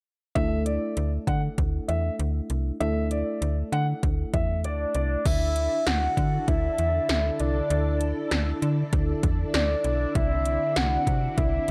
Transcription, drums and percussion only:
0.36 kick, closed hi-hat
0.66 closed hi-hat
0.97 closed hi-hat
1.27 kick, closed hi-hat
1.58 kick, closed hi-hat
1.89 closed hi-hat
2.19 closed hi-hat
2.50 closed hi-hat
2.81 closed hi-hat
3.11 closed hi-hat
3.42 closed hi-hat
3.73 closed hi-hat
4.03 kick, closed hi-hat
4.34 kick, closed hi-hat
4.64 closed hi-hat
4.94 closed hi-hat
5.25 kick, closed hi-hat, crash
5.56 closed hi-hat
5.87 snare, closed hi-hat
6.17 kick, closed hi-hat
6.48 kick, closed hi-hat
6.78 closed hi-hat
7.09 snare, closed hi-hat
7.40 closed hi-hat
7.70 closed hi-hat
8.01 closed hi-hat
8.31 snare, closed hi-hat
8.62 closed hi-hat
8.93 kick, closed hi-hat
9.23 kick, closed hi-hat
9.54 snare, closed hi-hat
9.84 closed hi-hat
10.15 kick, closed hi-hat
10.45 closed hi-hat
10.76 snare, closed hi-hat
11.07 kick, closed hi-hat
11.38 kick, closed hi-hat

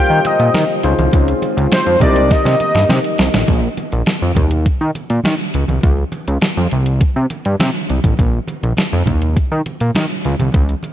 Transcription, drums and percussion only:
0.25 closed hi-hat, muted conga
0.40 closed hi-hat
0.54 snare, closed hi-hat, high conga
0.83 closed hi-hat
0.99 closed hi-hat, high conga
1.11 kick, closed hi-hat, muted conga
1.28 closed hi-hat
1.42 closed hi-hat, muted conga
1.58 closed hi-hat
1.72 snare, closed hi-hat, high conga
1.86 closed hi-hat
2.00 kick, closed hi-hat, low conga
2.16 closed hi-hat
2.31 kick, snare, closed hi-hat, muted conga
2.46 snare, closed hi-hat
2.60 closed hi-hat, muted conga
2.75 snare, closed hi-hat
2.89 snare, closed hi-hat, high conga
3.04 closed hi-hat
3.18 snare, open hi-hat
3.34 snare, closed hi-hat, high conga
3.47 kick, closed hi-hat, muted conga
3.77 closed hi-hat, muted conga
3.92 closed hi-hat
4.06 snare, closed hi-hat, high conga
4.35 kick, closed hi-hat, low conga
4.51 closed hi-hat
4.66 kick, closed hi-hat
4.95 closed hi-hat, muted conga
5.10 closed hi-hat
5.24 snare, closed hi-hat, high conga
5.54 closed hi-hat
5.68 closed hi-hat, high conga
5.81 kick, closed hi-hat, muted conga
6.12 closed hi-hat, muted conga
6.28 closed hi-hat
6.41 snare, closed hi-hat, high conga
6.71 closed hi-hat
6.86 closed hi-hat
7.00 kick, closed hi-hat, muted conga
7.30 closed hi-hat, muted conga
7.45 closed hi-hat
7.60 snare, closed hi-hat, high conga
7.89 closed hi-hat
8.04 kick, closed hi-hat, high conga
8.17 kick, closed hi-hat, muted conga
8.48 closed hi-hat, muted conga
8.63 closed hi-hat
8.77 snare, closed hi-hat, high conga
9.06 kick, closed hi-hat, low conga
9.22 closed hi-hat
9.37 kick, closed hi-hat
9.66 closed hi-hat, muted conga
9.80 closed hi-hat
9.95 snare, closed hi-hat, high conga
10.25 closed hi-hat
10.39 closed hi-hat, high conga
10.52 kick, closed hi-hat, muted conga
10.69 closed hi-hat
10.83 closed hi-hat, muted conga

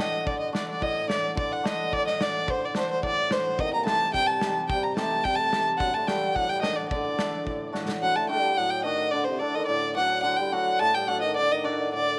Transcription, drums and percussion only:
0.27 kick
0.55 snare
0.82 kick
1.10 snare
1.37 kick
1.66 snare
1.93 kick
2.07 snare
2.21 snare
2.48 kick
2.75 snare
3.03 kick
3.31 snare
3.59 kick
3.87 snare
4.14 kick
4.41 snare
4.70 kick
4.97 snare
5.25 kick
5.53 snare
5.80 kick
6.08 snare
6.36 kick
6.63 snare
6.91 kick
7.19 snare
7.47 kick
7.75 snare
7.89 snare

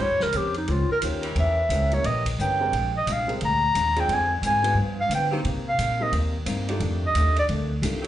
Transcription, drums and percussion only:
0.20 snare
0.33 hi-hat pedal, ride
0.54 ride
0.68 ride
1.02 hi-hat pedal, ride
1.23 ride
1.36 ride
1.70 hi-hat pedal, ride
1.92 ride
2.04 ride
2.26 kick, ride
2.39 hi-hat pedal
2.73 ride
3.07 hi-hat pedal, ride
3.29 ride
3.41 ride
3.75 hi-hat pedal, ride
3.96 ride
4.09 ride
4.43 hi-hat pedal, ride
4.64 ride
5.11 hi-hat pedal, ride
5.45 ride
5.79 hi-hat pedal, ride
6.13 ride
6.46 hi-hat pedal, ride
6.69 ride
6.80 ride
7.15 hi-hat pedal, ride
7.36 ride
7.49 ride
7.83 hi-hat pedal, ride

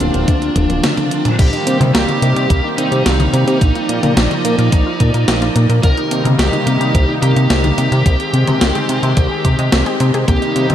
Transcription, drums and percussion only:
0.00 closed hi-hat
0.14 closed hi-hat
0.28 kick, closed hi-hat
0.42 closed hi-hat
0.56 kick, closed hi-hat, high tom
0.70 closed hi-hat, high tom
0.84 snare, closed hi-hat, mid tom
0.97 snare, closed hi-hat, mid tom
1.11 closed hi-hat
1.25 closed hi-hat, mid tom
1.39 kick, closed hi-hat, crash
1.53 closed hi-hat
1.67 closed hi-hat
1.81 closed hi-hat, mid tom
1.95 snare, closed hi-hat
2.09 closed hi-hat, mid tom
2.22 closed hi-hat
2.36 closed hi-hat
2.50 kick, closed hi-hat
2.78 closed hi-hat
2.92 closed hi-hat
3.06 snare, closed hi-hat
3.20 closed hi-hat, mid tom
3.34 closed hi-hat
3.48 closed hi-hat
3.61 kick, closed hi-hat
3.75 closed hi-hat
3.89 closed hi-hat
4.03 closed hi-hat, mid tom
4.17 snare, closed hi-hat
4.31 closed hi-hat, mid tom
4.45 closed hi-hat
4.59 closed hi-hat
4.72 kick, closed hi-hat
5.00 kick, closed hi-hat
5.14 closed hi-hat
5.28 snare, closed hi-hat
5.42 snare, closed hi-hat
5.56 closed hi-hat
5.70 closed hi-hat
5.83 kick, closed hi-hat
5.97 closed hi-hat
6.11 closed hi-hat
6.25 closed hi-hat, mid tom
6.39 snare, closed hi-hat
6.53 closed hi-hat, mid tom
6.67 closed hi-hat
6.81 closed hi-hat
6.95 kick, closed hi-hat
7.23 closed hi-hat
7.36 closed hi-hat
7.50 snare, closed hi-hat
7.64 closed hi-hat, mid tom
7.78 closed hi-hat
7.92 closed hi-hat
8.06 kick, closed hi-hat
8.20 closed hi-hat
8.34 closed hi-hat
8.47 closed hi-hat, mid tom
8.61 snare, closed hi-hat
8.75 closed hi-hat, mid tom
8.89 closed hi-hat
9.03 closed hi-hat
9.17 kick, closed hi-hat
9.45 kick, closed hi-hat
9.59 closed hi-hat
9.72 snare, closed hi-hat
9.86 snare, closed hi-hat
10.00 closed hi-hat
10.14 closed hi-hat
10.28 kick, closed hi-hat
10.42 closed hi-hat
10.56 closed hi-hat
10.70 closed hi-hat, mid tom

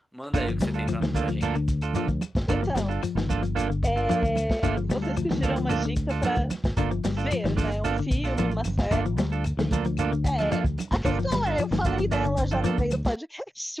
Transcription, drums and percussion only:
0.34 kick, closed hi-hat, high conga, claves, shekere
0.48 shekere
0.60 snare, closed hi-hat, high conga, shekere
0.74 shekere
0.87 closed hi-hat, high conga, claves, shekere
1.00 snare, high conga, shekere
1.14 kick, closed hi-hat, shekere
1.28 closed hi-hat, shekere
1.41 closed hi-hat, high conga, claves, shekere
1.55 shekere
1.68 kick, closed hi-hat, shekere
1.81 closed hi-hat, claves, shekere
1.93 closed hi-hat, high conga, shekere
2.08 kick, shekere
2.21 closed hi-hat, high conga, claves, shekere
2.35 kick, snare, shekere
2.48 kick, closed hi-hat, high conga, claves, shekere
2.64 shekere
2.76 snare, closed hi-hat, high conga, shekere
2.91 shekere
3.02 closed hi-hat, high conga, claves, shekere
3.16 snare, high conga, shekere
3.28 kick, closed hi-hat, high conga, shekere
3.43 closed hi-hat, shekere
3.56 closed hi-hat, high conga, claves, shekere
3.72 shekere
3.83 kick, closed hi-hat, shekere
3.97 claves, shekere
4.09 closed hi-hat, high conga, shekere
4.23 kick, shekere
4.35 closed hi-hat, high conga, claves, shekere
4.50 kick, snare, shekere
4.63 kick, closed hi-hat, high conga, claves, shekere
4.77 shekere
4.90 snare, closed hi-hat, high conga, shekere
5.04 shekere
5.16 closed hi-hat, high conga, claves, shekere
5.30 snare, high conga, shekere
5.43 kick, closed hi-hat, shekere
5.56 closed hi-hat, shekere
5.69 closed hi-hat, high conga, claves, shekere
5.83 shekere
5.96 kick, closed hi-hat, shekere
6.09 snare, closed hi-hat, claves, shekere
6.22 closed hi-hat, high conga, shekere
6.36 kick, shekere
6.50 snare, closed hi-hat, high conga, claves, shekere
6.64 kick, snare, shekere
6.77 kick, closed hi-hat, high conga, claves, shekere
6.91 shekere
7.04 snare, closed hi-hat, high conga, shekere
7.19 shekere
7.31 closed hi-hat, high conga, claves, shekere
7.45 snare, high conga, shekere
7.57 kick, open hi-hat, shekere
7.72 closed hi-hat, shekere
7.85 closed hi-hat, high conga, claves, shekere
7.98 shekere
8.11 kick, closed hi-hat, shekere
8.25 snare, claves, shekere
8.38 closed hi-hat, high conga, shekere
8.51 shekere
8.64 closed hi-hat, high conga, claves, shekere
8.78 kick, snare, shekere
8.91 kick, closed hi-hat, high conga, claves, shekere
9.06 shekere
9.18 snare, closed hi-hat, high conga, shekere
9.32 shekere
9.44 closed hi-hat, high conga, claves, shekere
9.59 snare, high conga, shekere
9.71 kick, closed hi-hat, high conga, shekere
9.85 closed hi-hat, shekere
9.97 closed hi-hat, claves, shekere
10.13 shekere
10.24 kick, closed hi-hat, shekere
10.38 snare, closed hi-hat, high conga, claves, shekere
10.52 closed hi-hat, high conga, shekere
10.64 kick, shekere
10.78 closed hi-hat, high conga, claves, shekere
10.91 kick, snare, shekere
11.05 kick, closed hi-hat, high conga, claves, shekere
11.19 shekere
11.31 snare, closed hi-hat, high conga, shekere
11.46 shekere
11.58 closed hi-hat, high conga, claves, shekere
11.72 snare, high conga, shekere
11.84 kick, closed hi-hat, shekere
11.98 closed hi-hat, shekere
12.11 closed hi-hat, high conga, claves, shekere
12.25 shekere
12.37 kick, closed hi-hat, shekere
12.51 high conga, claves, shekere
12.64 closed hi-hat, high conga, shekere
12.78 kick, shekere
12.91 closed hi-hat, high conga, claves, shekere
13.05 kick, snare, shekere

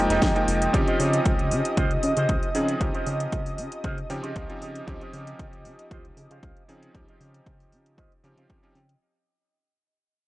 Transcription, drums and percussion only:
0.10 snare, closed hi-hat
0.22 kick, snare, closed hi-hat
0.36 closed hi-hat
0.48 open hi-hat
0.62 closed hi-hat
0.74 kick, closed hi-hat
0.88 closed hi-hat
1.00 open hi-hat
1.13 closed hi-hat
1.25 kick, closed hi-hat
1.39 closed hi-hat
1.51 open hi-hat
1.65 closed hi-hat
1.77 kick, closed hi-hat
1.91 closed hi-hat
2.03 open hi-hat
2.17 closed hi-hat
2.29 kick, closed hi-hat
2.43 closed hi-hat
2.55 open hi-hat
2.68 closed hi-hat
2.81 kick, closed hi-hat
2.95 closed hi-hat
3.06 open hi-hat
3.20 closed hi-hat
3.32 kick, closed hi-hat
3.46 open hi-hat
3.58 open hi-hat
3.72 closed hi-hat
3.84 kick, closed hi-hat
3.98 closed hi-hat
4.10 open hi-hat
4.24 closed hi-hat
4.36 kick, closed hi-hat
4.50 closed hi-hat
4.62 open hi-hat
4.75 closed hi-hat
4.88 kick, closed hi-hat
5.01 closed hi-hat
5.13 open hi-hat
5.27 closed hi-hat
5.39 kick, closed hi-hat
5.53 closed hi-hat
5.65 open hi-hat
5.79 closed hi-hat
5.91 kick, closed hi-hat
6.05 closed hi-hat
6.17 open hi-hat
6.31 closed hi-hat
6.43 kick, closed hi-hat
6.57 closed hi-hat
6.69 open hi-hat
6.83 closed hi-hat
6.95 kick, closed hi-hat
7.08 closed hi-hat
7.21 open hi-hat
7.34 closed hi-hat
7.46 kick, closed hi-hat
7.60 open hi-hat
7.72 open hi-hat
7.86 closed hi-hat
7.98 kick, closed hi-hat
8.12 closed hi-hat
8.24 open hi-hat
8.38 closed hi-hat
8.50 kick, closed hi-hat
8.63 closed hi-hat
8.75 open hi-hat
8.89 closed hi-hat

